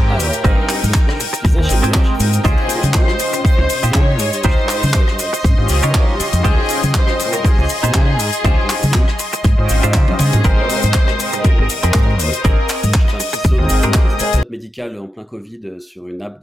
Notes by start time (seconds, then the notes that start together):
Already playing: G#2 C4 G4 G#4 A#4 G5
0.19 D#2, open hi-hat, cabasa
0.33 closed hi-hat, cabasa
0.44 G#1 C4 D#4 G4 G#4 A#4 F5, kick, closed hi-hat, cabasa
0.69 clap, open hi-hat, cabasa
0.83 G#2, open hi-hat, high conga, cabasa
0.94 kick, clap, cabasa
1.09 cross-stick
1.20 muted clean electric guitar stroke, open hi-hat, cabasa
1.33 muted clean electric guitar stroke, closed hi-hat, cabasa
1.44 D#2, muted clean electric guitar stroke, kick, closed hi-hat, cabasa
1.58 D#2 C4 G#4 A#4 D#5 G5, muted clean electric guitar stroke
1.69 G#1, open hi-hat, cabasa
1.83 G#2 C4 G4 G#4 C5, closed hi-hat, cabasa
1.94 kick, clap, cabasa
2.08 G#3 C4 A#4 D#5 G5
2.20 G#2, open hi-hat, cabasa
2.33 closed hi-hat, cabasa
2.43 C#2 C#4 D#4 F4 G4 G#4 C5 D#5 G5 C6, kick, closed hi-hat, cabasa
2.69 open hi-hat, cabasa
2.83 C#3, closed hi-hat, high conga, cabasa
2.94 C5, kick, clap, closed hi-hat, cabasa
3.08 cross-stick
3.19 muted clean electric guitar stroke, open hi-hat, cabasa
3.33 muted clean electric guitar stroke, closed hi-hat, cabasa
3.45 C5, muted fingered electric bass stroke, muted clean electric guitar stroke, kick, closed hi-hat, cabasa
3.58 C#2 C#4 F4 G4 C5 D#5, muted clean electric guitar stroke
3.70 open hi-hat, cabasa
3.83 A#2 D#4 F4 G4 C5, closed hi-hat, cabasa
3.94 C#3 C#5, kick, clap, closed hi-hat, cabasa
4.19 G#2, open hi-hat, cabasa
4.33 closed hi-hat, cabasa
4.43 C#2 C#4 D#4 F4 G4 C5 F5, kick, closed hi-hat, cabasa
4.69 clap, open hi-hat, cabasa
4.83 C#3, open hi-hat, high conga, cabasa
4.93 kick, clap, closed hi-hat, cabasa
5.08 cross-stick
5.19 muted clean electric guitar stroke, open hi-hat, cabasa
5.33 muted clean electric guitar stroke, closed hi-hat, cabasa
5.44 G#2, muted clean electric guitar stroke, kick, closed hi-hat, cabasa
5.58 G#2 C#4 F4 G4 C5 D#5, muted clean electric guitar stroke
5.69 C#2, open hi-hat, cabasa
5.83 C#3 D#4 F4 G4 C#5, closed hi-hat, cabasa
5.94 kick, clap, closed hi-hat, cabasa
6.08 C#4 F4 G4 D#5 C6
6.20 muted fingered electric bass stroke, open hi-hat, cabasa
6.33 F2, closed hi-hat, cabasa
6.43 C#2 C#4 D#4 F4 G4 G#4 C5 D#5 G5 C6, kick, closed hi-hat, cabasa
6.69 open hi-hat, cabasa
6.83 C#3, closed hi-hat, high conga, cabasa
6.94 C5, kick, clap, closed hi-hat, cabasa
7.07 cross-stick
7.19 muted clean electric guitar stroke, open hi-hat, cabasa
7.33 A#4, muted clean electric guitar stroke, closed hi-hat, cabasa
7.45 G#4, muted fingered electric bass stroke, muted clean electric guitar stroke, kick, closed hi-hat, cabasa
7.57 C#2 C#4 F4 G4 C5 D#5, muted clean electric guitar stroke
7.69 open hi-hat, cabasa
7.83 A#2 D#4 F4 G4 C5, closed hi-hat, cabasa
7.94 C#3, kick, clap, closed hi-hat, cabasa
8.19 G#2, open hi-hat, cabasa
8.33 closed hi-hat, cabasa
8.44 C#2 C#4 D#4 F4 G4 C5 F5, kick, closed hi-hat, cabasa
8.69 clap, open hi-hat, cabasa
8.83 C#3, open hi-hat, high conga, cabasa
8.94 kick, clap, closed hi-hat, cabasa
9.08 cross-stick
9.19 muted clean electric guitar stroke, open hi-hat, cabasa
9.33 muted clean electric guitar stroke, closed hi-hat, cabasa
9.44 G#2, muted clean electric guitar stroke, kick, cross-stick, closed hi-hat, cabasa
9.58 G#2 C#4 F4 C5 D#5 G5, muted clean electric guitar stroke
9.69 G#1, open hi-hat, cabasa
9.83 G#2 D#4 F4 G4 C5, closed hi-hat, cabasa
9.94 C#3, kick, clap, closed hi-hat, cabasa
10.08 C#4 F4 G4 C5 D#5, high tom, high conga
10.19 C#3 G#4, open hi-hat, mid tom, cabasa
10.33 G#2, closed hi-hat, mid tom, cabasa
10.43 G#1 G#3 C4 G4 G#4 A#4 C5 D#5 G5 D#6, kick, closed hi-hat, cabasa
10.69 open hi-hat, cabasa
10.83 G#2, closed hi-hat, high conga, cabasa
10.94 kick, clap, closed hi-hat, cabasa
11.08 cross-stick
11.20 muted clean electric guitar stroke, open hi-hat, cabasa
11.33 muted clean electric guitar stroke, closed hi-hat, cabasa
11.44 A#4, muted fingered electric bass stroke, muted clean electric guitar stroke, kick, closed hi-hat, cabasa
11.58 G#1 C4 G4 G#4 A#4 D#5, muted clean electric guitar stroke
11.70 open hi-hat, cabasa
11.83 F2 C4 G4 G#4 A#4, closed hi-hat, cabasa
11.94 G#2, kick, clap, closed hi-hat, cabasa
12.19 D#2 C5, open hi-hat, cabasa
12.33 closed hi-hat, cabasa
12.44 G#1 C4 G4 G#4 A#4 F5, kick, closed hi-hat, cabasa
12.69 clap, open hi-hat, cabasa
12.83 G#2, open hi-hat, high conga, cabasa
12.94 kick, clap, closed hi-hat, cabasa
13.08 cross-stick
13.20 muted clean electric guitar stroke, open hi-hat, cabasa
13.33 muted clean electric guitar stroke, closed hi-hat, cabasa
13.44 D#2, muted clean electric guitar stroke, kick, closed hi-hat, cabasa
13.58 D#2 C4 G#4 A#4 D#5 G5, muted clean electric guitar stroke
13.69 G#1, open hi-hat, cabasa
13.83 G#2 C4 G4 G#4 A#4, closed hi-hat, cabasa
13.94 kick, clap, closed hi-hat, cabasa
14.08 G#3 C4 A#4 D#5 G5
14.19 G#4, muted fingered electric bass stroke, open hi-hat, cabasa
14.33 C2, closed hi-hat, cabasa